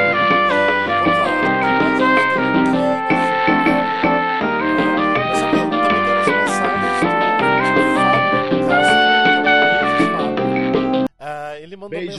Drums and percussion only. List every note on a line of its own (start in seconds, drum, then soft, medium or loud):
0.12 high conga soft
0.30 high bongo medium
0.30 high conga loud
0.30 short guiro medium
0.30 claves medium
0.50 high bongo soft
0.50 high conga soft
0.50 short guiro medium
0.68 high bongo medium
0.68 high conga soft
0.68 long guiro medium
0.87 high bongo soft
0.87 high conga soft
1.05 high bongo soft
1.05 low bongo medium
1.05 high conga medium
1.05 short guiro medium
1.05 claves medium
1.24 high bongo soft
1.24 short guiro medium
1.43 high bongo medium
1.43 high conga soft
1.43 long guiro medium
1.61 high conga soft
1.61 claves medium
1.80 high bongo medium
1.80 high conga medium
1.80 short guiro medium
1.98 high bongo soft
1.98 high conga soft
1.98 short guiro medium
2.17 high bongo medium
2.17 high conga soft
2.17 long guiro medium
2.17 claves medium
2.36 high bongo soft
2.36 high conga soft
2.54 high bongo soft
2.54 low bongo medium
2.54 high conga medium
2.54 short guiro medium
2.73 high bongo soft
2.73 high conga medium
2.73 short guiro medium
3.10 low bongo medium
3.10 high conga loud
3.10 long guiro medium
3.10 claves loud
3.47 low bongo medium
3.47 high conga loud
3.47 long guiro loud
3.47 claves loud
3.66 low bongo medium
3.66 high conga medium
3.66 long guiro loud
3.66 claves loud
4.03 low bongo medium
4.03 high conga loud
4.03 long guiro medium
4.03 claves medium
4.41 high bongo medium
4.41 high conga soft
4.41 long guiro medium
4.60 high conga soft
4.60 claves medium
4.78 high bongo medium
4.78 high conga medium
4.78 short guiro medium
4.97 high bongo soft
4.97 high conga soft
4.97 short guiro medium
5.15 high bongo medium
5.15 high conga soft
5.15 low conga medium
5.15 long guiro medium
5.15 claves medium
5.34 high bongo soft
5.34 high conga soft
5.53 high bongo soft
5.53 low bongo medium
5.53 high conga medium
5.53 short guiro medium
5.71 high bongo soft
5.71 short guiro medium
5.90 high bongo medium
5.90 high conga soft
5.90 long guiro medium
5.90 claves medium
6.09 high conga soft
6.27 high bongo medium
6.27 high conga medium
6.27 short guiro medium
6.27 claves medium
6.46 high bongo soft
6.46 high conga soft
6.46 short guiro medium
6.64 high bongo medium
6.64 high conga soft
6.64 long guiro medium
6.83 high bongo soft
6.83 high conga soft
7.02 high bongo soft
7.02 low bongo medium
7.02 high conga medium
7.02 short guiro medium
7.02 claves medium
7.21 high bongo soft
7.21 short guiro medium
7.39 high bongo medium
7.39 high conga soft
7.39 long guiro medium
7.58 high conga soft
7.58 claves medium
7.76 high bongo medium
7.76 high conga medium
7.76 short guiro medium
7.95 high bongo soft
7.95 high conga soft
7.95 short guiro medium
8.13 high bongo medium
8.13 high conga soft
8.13 low conga medium
8.13 long guiro medium
8.13 claves medium
8.32 high bongo soft
8.32 high conga soft
8.32 low conga medium
8.51 high bongo soft
8.51 low bongo medium
8.51 high conga medium
8.51 short guiro medium
8.69 high bongo soft
8.69 short guiro medium
8.88 high bongo medium
8.88 high conga soft
8.88 long guiro medium
8.88 claves medium
9.07 high conga soft
9.25 high bongo medium
9.25 high conga loud
9.25 short guiro medium
9.25 claves medium
9.44 high bongo soft
9.44 high conga soft
9.44 short guiro medium
9.62 high bongo medium
9.62 high conga soft
9.62 long guiro medium
9.81 high bongo soft
9.81 high conga soft
9.99 high bongo soft
9.99 low bongo medium
9.99 high conga medium
9.99 short guiro medium
9.99 claves medium
10.19 high bongo soft
10.19 short guiro medium
10.37 high bongo medium
10.37 high conga soft
10.37 long guiro medium
10.55 high conga soft
10.55 claves medium
10.74 high bongo medium
10.74 high conga medium
10.74 short guiro medium
10.93 high bongo soft
10.93 high conga soft
10.93 short guiro medium